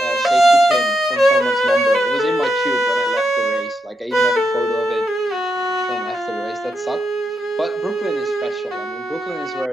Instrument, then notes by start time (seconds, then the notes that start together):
viola
Already playing: C5
0.25 F5
0.71 D#5
1.18 C#5
1.42 B4
1.68 C#5
1.95 B4
2.19 A4
2.43 B4
3.16 C#5
4.12 B4
4.37 A4
5.07 G#4
5.32 F#4
6.13 F4
6.75 G#4
7.40 G#4
8.71 F#4